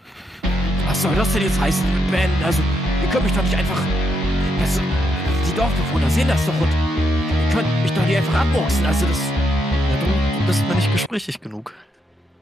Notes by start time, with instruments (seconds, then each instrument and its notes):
0.44 sub bass F#1, distorted electric guitar F#2 C#3 F#3
0.79 distorted electric guitar C#3 F#3
1.13 sub bass F#1, distorted electric guitar F#2 C#3 F#3
1.47 sub bass F#1, distorted electric guitar C#3 F#3
1.81 sub bass F#1, distorted electric guitar F#2 C#3 F#3
2.16 sub bass C#2, distorted electric guitar C#3 F#3
2.50 sub bass C#2, distorted electric guitar F#2 C#3 F#3
2.84 sub bass F#1, distorted electric guitar C#3 F#3
3.19 sub bass F#1, distorted electric guitar F#2 C#3 F#3
3.53 distorted electric guitar C#3 F#3
3.86 sub bass F#1, distorted electric guitar F#2 C#3 F#3
4.23 sub bass F#1, distorted electric guitar C#3 F#3
4.56 sub bass F#1, distorted electric guitar F#2 C#3 F#3
4.91 sub bass C#2, distorted electric guitar C#3 F#3
5.25 sub bass C#2, distorted electric guitar F#2 C#3 F#3
5.58 sub bass F#1, distorted electric guitar C#3 F#3
5.93 sub bass D#2, distorted electric guitar D#3 A#3 D#4
6.28 distorted electric guitar A#3 D#4
6.62 sub bass D#2, distorted electric guitar D#3 A#3 D#4
6.97 sub bass D#2, distorted electric guitar A#3 D#4
7.30 sub bass D#2, distorted electric guitar D#3 A#3 D#4
7.65 sub bass A#2, distorted electric guitar A#3 D#4
7.98 sub bass A#2, distorted electric guitar D#3 A#3 D#4
8.32 sub bass D#2, distorted electric guitar D#4
8.37 distorted electric guitar A#3
8.67 sub bass C#2, distorted electric guitar C#3 G#3 C#4
9.02 distorted electric guitar G#3 C#4
9.36 sub bass C#2, distorted electric guitar C#3 G#3 C#4
9.71 sub bass C#2, distorted electric guitar G#3 C#4
10.05 sub bass C#2, distorted electric guitar C#3 G#3 C#4
10.39 sub bass G#2, distorted electric guitar G#3 C#4
10.73 sub bass G#2, distorted electric guitar C#3 G#3 C#4